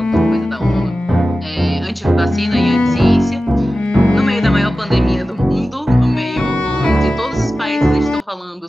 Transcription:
Already playing: cello A3
0.13 double bass E2, grand piano E2 D3 E3 G3 B3 E4
0.61 grand piano B1 B2 D3 G3 B3 E4, double bass B1, cello G3
0.85 cello F3
1.08 grand piano F2 C#3 F3 G#3 B3 F4, double bass F2
1.56 double bass F2, grand piano F2 C#3 F3 G#3 B3 F4
2.04 double bass F2, grand piano F2 C#3 F3 G#3 B3 F4
2.31 cello G#3
2.52 grand piano F2 C#3 F3 G#3 B3 F4, double bass F2, cello B3
2.83 grand piano D#2
2.87 grand piano E2
2.94 grand piano F2
2.99 double bass F#1, grand piano F#2 C#3 F#3 A#3 E4, cello A#3
3.47 double bass C#2, grand piano C#2 C#3 F#3 A#3 E4
3.73 cello G#3
3.94 double bass F#1, grand piano F#2 C#3 F#3 A#3 E4
4.42 grand piano C#2 C#3 F#3 A#3 E4, double bass C#2, cello F#3
4.61 cello F#3
4.70 cello E3
4.90 grand piano B1 B2 E3 F#3 B3 F#4, double bass B1
5.38 grand piano F#1 F#2 E3 F#3 B3 F#4, double bass F#1
5.87 grand piano B1 B2 D#3 F#3 B3 F#4, double bass B1
6.12 cello D#4
6.36 grand piano F#1 F#2 D#3 F#3 B3 F#4, double bass F#1, cello F#4
6.61 double bass C2
6.67 grand piano B1
6.73 grand piano C2
6.80 grand piano C#2
6.84 grand piano D2 D3 E3 A3 D4 F#4, double bass D2, cello E4
7.32 grand piano A1 A2 E3 A3 D4 F#4, double bass A1
7.57 cello D4
7.81 grand piano D2 D3 E3 A3 D4 F#4, double bass D2
8.04 cello D4

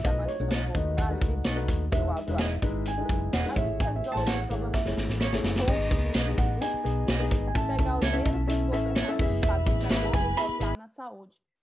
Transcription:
0.04 fingered electric bass B1, upright piano A3 D#4 F#4 B4, grand piano D#5, kick, closed hi-hat
0.28 grand piano C#5, closed hi-hat
0.40 fingered electric bass B1, upright piano A3 D#4 F#4 C#5
0.50 clean electric guitar F#4 A4 D#5, snare, closed hi-hat
0.74 fingered electric bass D#2, upright piano A3 D#4 F#4 B4, grand piano D#5, kick, closed hi-hat
0.97 grand piano F#5, kick, closed hi-hat
1.09 upright piano A3 D#4 F#4 B4
1.21 fingered electric bass C#2, kick, closed hi-hat
1.44 fingered electric bass B1, clean electric guitar F#4 A4 D#5, snare, closed hi-hat
1.55 upright piano A3 D#4 F#4 B4
1.68 fingered electric bass D#2, kick, closed hi-hat
1.92 fingered electric bass E1, upright piano G#3 D#4 E4 B4, grand piano E5, kick, closed hi-hat
2.17 closed hi-hat
2.27 fingered electric bass E1, upright piano G#3 D#4 E4 B4, closed hi-hat
2.38 clean electric guitar G#4 B4 D#5, snare, closed hi-hat
2.62 fingered electric bass G#1, upright piano G#3 D#4 E4 B4, kick, closed hi-hat
2.85 grand piano G#5, closed hi-hat
2.98 upright piano G#3 D#4 E4 A4
3.05 upright piano B4
3.09 fingered electric bass F#1, kick, closed hi-hat
3.33 fingered electric bass E1, clean electric guitar G#4 B4 D#5, grand piano F#5, snare, closed hi-hat
3.44 upright piano G#3 D#4 E4 B4, snare
3.55 fingered electric bass A1, upright piano A3 E4 G#4 C#5, grand piano E5, kick, closed hi-hat
3.67 fingered electric bass G#1
3.80 fingered electric bass A1, grand piano G#5, kick, closed hi-hat
3.96 grand piano E5
4.04 closed hi-hat
4.12 fingered electric bass A1, upright piano A3 E4 G#4, grand piano A5, snare
4.17 upright piano C#5
4.26 clean electric guitar E4 G#4 C#5, grand piano F#5, snare, closed hi-hat
4.50 fingered electric bass G#1, upright piano A3 E4 G#4 C#5, closed hi-hat
4.73 grand piano E5, kick, snare
4.85 fingered electric bass F#1, upright piano A3 E4 G#4 C#5, snare
4.97 fingered electric bass G#1, snare
5.08 fingered electric bass A1, snare
5.20 clean electric guitar E4 G#4 C#5, snare
5.32 fingered electric bass G#1, upright piano A3 E4 G#4 C#5, snare
5.43 fingered electric bass F#1, snare
5.56 snare
5.68 fingered electric bass G#1, upright piano B3 D#4 G#4 D#5, grand piano D#5, kick, crash
5.90 fingered electric bass C#2, upright piano B3 D#4 G#4 D#5, kick, closed hi-hat
6.14 fingered electric bass B1, clean electric guitar G#4 B4 D#5, snare, closed hi-hat
6.26 upright piano B3 D#4 G#4 D#5
6.38 fingered electric bass A1, grand piano F#5, kick, closed hi-hat
6.60 upright piano B3 D#4 G#4 D#5, grand piano G#5, closed hi-hat
6.74 muted fingered electric bass stroke
6.84 fingered electric bass B1, upright piano B3 D#4 G#4 D#5, closed hi-hat
7.08 fingered electric bass B1, clean electric guitar G#4 B4 D#5, snare, closed hi-hat
7.19 upright piano B3 D#4 G#4 D#5, snare
7.31 fingered electric bass G#1, kick, closed hi-hat
7.47 grand piano G#5
7.55 fingered electric bass A1, upright piano C#4 E4 A4 E5, grand piano A5, kick, closed hi-hat
7.78 fingered electric bass C#2, upright piano C#4 E4 A4 E5, kick, closed hi-hat
8.01 fingered electric bass C#2, clean electric guitar A4 C#5 E5, snare, closed hi-hat
8.12 upright piano C#4 E4 A4 E5
8.25 fingered electric bass B1, kick, closed hi-hat
8.47 upright piano C#4 E4 A4 E5, closed hi-hat
8.72 fingered electric bass A1, upright piano C#4 E4 A4 E5, closed hi-hat
8.95 clean electric guitar A4 C#5 E5, snare, closed hi-hat
9.08 upright piano C#4 E4 A4 E5
9.19 fingered electric bass E1, upright piano B3 E4 G#4 E5, kick, open hi-hat
9.30 fingered electric bass F#1
9.43 fingered electric bass E1, string section B4 B5, grand piano E5, kick, closed hi-hat
9.66 fingered electric bass A1, upright piano B3 E4 G#4 E5, kick, closed hi-hat
9.79 snare
9.89 fingered electric bass G#1, clean electric guitar G#4 B4 E5, snare, closed hi-hat
10.02 upright piano B3 E4 G#4 E5
10.13 fingered electric bass F#1, grand piano G#5, kick, closed hi-hat
10.37 upright piano B3 E4 G#4 E5, grand piano B5, closed hi-hat
10.49 muted fingered electric bass stroke
10.59 fingered electric bass G#1, upright piano B3 E4 G#4 E5, closed hi-hat

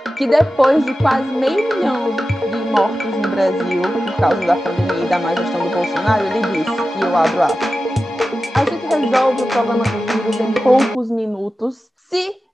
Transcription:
Already playing: synth drone C#4 C#5, string section F4
0.06 synth arpeggio sound A#3, percussion blips
0.10 string section A#4
0.17 claves
0.29 synth arpeggio sound A#4, string section C#5
0.40 synth arpeggio sound A#3, mid tom, percussion blips
0.53 string section G#5
0.64 synth arpeggio sound A#4, percussion blips
0.77 synth arpeggio sound A#3
0.88 claves, percussion blips
1.00 synth arpeggio sound A#4, mid tom
1.11 synth arpeggio sound A#3, percussion blips
1.35 synth arpeggio sound A#4
1.47 synth arpeggio sound A#3, claves, percussion blips
1.59 claves
1.71 synth arpeggio sound A#4, percussion blips
1.82 synth arpeggio sound A#3
1.95 percussion blips
2.06 synth arpeggio sound A#4
2.18 synth arpeggio sound A#3, percussion blips
2.29 mid tom, claves
2.42 synth arpeggio sound A#4
2.53 synth arpeggio sound A#3, percussion blips
2.77 synth arpeggio sound A#4, claves, percussion blips
2.89 synth arpeggio sound A#3
3.00 claves, percussion blips
3.13 synth arpeggio sound A#4
3.24 synth arpeggio sound A#3, percussion blips
3.48 synth arpeggio sound A#4
3.60 synth arpeggio sound A#3, percussion blips
3.71 claves
3.84 synth arpeggio sound A#4, percussion blips
3.95 synth arpeggio sound A#3
4.07 string section D#5, claves, percussion blips
4.18 synth arpeggio sound A#4, mid tom
4.31 synth arpeggio sound A#3, percussion blips
4.42 claves
4.55 synth arpeggio sound A#4
4.66 synth arpeggio sound A#3, percussion blips
4.78 mid tom
4.89 synth arpeggio sound A#4, percussion blips
5.02 synth arpeggio sound A#3
5.13 claves, percussion blips
5.25 synth arpeggio sound A#4
5.36 synth arpeggio sound A#3, claves, percussion blips
5.60 synth arpeggio sound A#4
5.73 synth arpeggio sound A#3, percussion blips
5.84 claves
5.96 synth arpeggio sound A#4, percussion blips
6.07 synth arpeggio sound A#3, mid tom
6.20 percussion blips
6.31 synth arpeggio sound A#4
6.43 synth arpeggio sound A#3, percussion blips
6.55 claves
6.67 synth arpeggio sound A#3, claves
6.78 synth arpeggio sound A#3, percussion blips
7.02 synth arpeggio sound A#3, percussion blips
7.14 synth arpeggio sound A#3
7.25 synth drone G#3 G#4, synth arpeggio sound A#3, clap
7.46 synth arpeggio sound A#4, string section C#5, open hi-hat
7.62 synth arpeggio sound A#3, clap
7.73 claves
7.85 synth arpeggio sound A#4
7.96 synth arpeggio sound A#3, mid tom, open hi-hat
8.20 synth arpeggio sound A#4, clap
8.32 synth arpeggio sound A#3
8.44 open hi-hat, claves
8.56 synth arpeggio sound A#4, clap, mid tom
8.67 synth arpeggio sound A#3, cross-stick
8.91 synth arpeggio sound A#4, open hi-hat
9.03 synth arpeggio sound A#3, claves
9.14 clap, claves
9.27 synth arpeggio sound A#4
9.38 synth arpeggio sound A#3, open hi-hat
9.51 clap
9.62 synth arpeggio sound A#4
9.74 synth arpeggio sound A#3
9.85 clap, mid tom, open hi-hat, claves
9.98 synth arpeggio sound A#4
10.09 synth arpeggio sound A#3, clap
10.33 synth arpeggio sound A#4, open hi-hat, claves
10.45 synth arpeggio sound A#3
10.56 cross-stick, claves
10.69 synth arpeggio sound A#4
10.80 synth arpeggio sound A#3, clap, open hi-hat

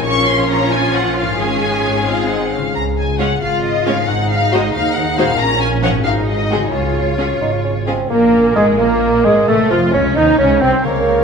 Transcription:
Already playing: harp A#2 C#4 F4
0.02 violin section F4 C#5 C#6, harp C#5
0.07 double bass section A#1, viola section F3 C#4, cello section C#4
0.27 violin section C6
0.51 violin section A#5
0.72 cello section F4, violin section G#5
0.96 violin section F#5
1.17 violin section F5
1.21 harp G#2
1.26 harp C#4
1.31 harp F4
1.35 violin section F4 C#5, cello section G#4, harp C#5
1.39 double bass section G#1, viola section G#3 C#4, violin section G#5
1.89 harp G#2
1.93 harp D#4
1.98 harp G#4
2.02 violin section F4, harp C5
2.06 viola section G#3 C4, violin section F5
2.28 violin section D#4 F#5
2.51 violin section C#4 F5
2.57 harp C#3
2.61 harp F4
2.66 harp G#4
2.70 harp C#5
2.75 double bass section C#2, violin section A#5
2.98 violin section G#5
3.19 viola section G#3 C#4, violin section F4 C#5 F#5
3.42 double bass section G#1, cello section F4, violin section F5
3.64 violin section D#5
3.86 viola section G#3 C#4, violin section F4 C#5 F5
3.91 harp G#2
3.95 harp D#4
4.00 harp G#4
4.04 harp C5, violin section F#5
4.09 double bass section G#1, cello section D#4
4.30 violin section F5
4.52 viola section G#3 D#4, violin section F#4 C5 D#5
4.75 double bass section D#2, violin section F5
4.96 violin section F#5
5.17 viola section G#3 D#4, violin section F#4 C5 F5
5.22 harp A#2
5.26 harp C#4
5.31 harp F4
5.35 harp C#5
5.39 double bass section A#1, cello section C#4, violin section A#5
5.61 violin section G#5
5.83 viola section F3 C#4, violin section F4 C#5 F#5
5.88 harp G#2
5.93 harp C4
5.97 harp F#4
6.01 harp G#4, violin section F5
6.06 double bass section G#1, cello section D#4
6.27 violin section D#5
6.50 viola section G#3 C4, violin section F#4 G#4
6.55 harp C#3
6.60 harp C#4
6.64 harp F4
6.69 harp G#4
6.73 double bass section C#2, cello section F4, violin section C#5
7.18 viola section G#3 C#4, bassoon C#4, violin section F4 G#4
7.41 double bass section G#1, bassoon D#4
7.64 bassoon C#4
7.86 viola section G#3 C#4, bassoon C4, violin section F4 G#4
8.10 double bass section A#1, harp A#2, cello section A#2, violin section A#3, oboe A#3, viola section A#3, bassoon A#3, french horn section A#3, clarinet A#3, flute A#4
8.34 harp C#4
8.55 double bass section G#1, cello section G#2, clarinet G#3, viola section G#3, bassoon G#3, violin section G#3, french horn section G#3, oboe G#4, flute G#4, harp A#4
8.78 double bass section A#1, cello section A#2, bassoon A#3, french horn section A#3, oboe A#3, violin section A#3, viola section A#3, clarinet A#3, flute A#4
9.02 harp F5
9.24 double bass section G#1, cello section G#2, bassoon G#3, french horn section G#3, clarinet G#3, viola section G#3, violin section G#3, oboe G#4, flute G#4, harp C#5
9.47 double bass section A1, cello section A2, harp C3, french horn section A3, bassoon A3, clarinet A3, violin section A3, viola section A3, oboe A4, flute A4
9.70 double bass section F1, cello section F2, french horn section F3, bassoon F3, viola section F3, clarinet F3, harp C4, violin section F4, oboe F4, flute F4
9.93 double bass section C#2, cello section C#3, french horn section C#4, violin section C#4, oboe C#4, bassoon C#4, viola section C#4, clarinet C#4, flute C#4, harp D#5
10.16 double bass section D#2, cello section D#3, bassoon D#4, oboe D#4, flute D#4, viola section D#4, violin section D#4, french horn section D#4, clarinet D#4, harp C5
10.38 double bass section C#2, cello section C#3, bassoon C#4, violin section C#4, oboe C#4, clarinet C#4, french horn section C#4, flute C#4, viola section C#4, harp F5
10.61 double bass section C2, cello section C3, violin section C4, bassoon C4, oboe C4, viola section C4, flute C4, clarinet C4, french horn section C4, harp C5
10.84 double bass section C#2, harp C#3, cello section C#3, bassoon A#3, clarinet A#4, viola section A#4, violin section C#5 F5, french horn section C#5 F5, oboe C#5, flute F5
11.07 harp A#3

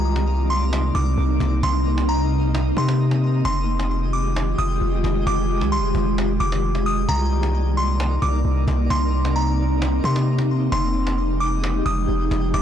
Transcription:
Already playing: 808-style bass C2, ambient pad C3 A#3 C4 D#4, synth texture A#3 D#4 D5, synth bell A#5
0.04 cajon slap
0.16 cajon slap
0.27 cajon slap
0.50 synth bell C6
0.73 cajon slap
0.95 808-style bass C2, synth bell D6, cajon bass
1.18 808-style bass C2, cajon slap
1.40 808-style bass C2, cajon bass, cajon slap
1.63 808-style bass C2, synth texture D#5, synth bell C6, cajon bass
1.86 cajon slap
1.98 cajon slap
2.09 synth bell A#5, cajon slap
2.55 cajon slap
2.77 808-style bass C3, synth bell C6, cajon bass
2.89 cajon slap
3.00 cajon slap
3.11 cajon slap
3.22 cajon slap
3.45 808-style bass F1, ambient pad D#3 G#3 F4 G4, synth texture G#3 G4, synth bell C6, cajon bass
3.68 cajon slap
3.79 cajon slap
3.91 cajon slap
4.13 synth bell D6
4.36 cajon slap
4.58 808-style bass F1, synth bell D#6, cajon bass
4.81 808-style bass F1, cajon slap
5.04 808-style bass F1, cajon bass, cajon slap
5.27 808-style bass F1, synth bell D6, cajon bass
5.50 cajon slap
5.61 808-style bass C2, cajon slap
5.72 synth bell C6, cajon slap
5.78 808-style bass F1
5.95 808-style bass F1, cajon bass
6.18 cajon slap
6.40 808-style bass F1, synth bell D6, cajon bass
6.52 cajon slap
6.63 cajon slap
6.75 cajon slap
6.86 synth bell D#6, cajon slap
7.09 808-style bass C2, ambient pad C3 A#3 D#4 D5, synth texture A#3 D#4 D5, synth bell A#5, cajon bass
7.31 cajon slap
7.43 cajon slap
7.54 cajon slap
7.77 synth bell C6
8.00 cajon slap
8.22 808-style bass C2, synth bell D6, cajon bass
8.45 808-style bass C2, cajon slap
8.68 808-style bass C2, cajon bass, cajon slap
8.90 808-style bass C2, ambient pad C4, synth bell C6, cajon bass
9.13 cajon slap
9.25 cajon slap
9.36 synth bell A#5, cajon slap
9.82 cajon slap
10.04 808-style bass C3, synth bell C6, cajon bass
10.16 cajon slap
10.27 cajon slap
10.39 cajon slap
10.50 cajon slap
10.72 808-style bass F1, ambient pad F3 G#3 G4, synth texture G#3 G4 D#5, synth bell C6, cajon bass
10.95 cajon slap
11.07 cajon slap
11.18 cajon slap
11.40 synth bell D6
11.64 cajon slap
11.86 808-style bass F1, synth bell D#6, cajon bass
12.09 808-style bass F1, cajon slap
12.31 808-style bass F1, cajon bass, cajon slap
12.54 808-style bass F1, synth bell D6, cajon bass

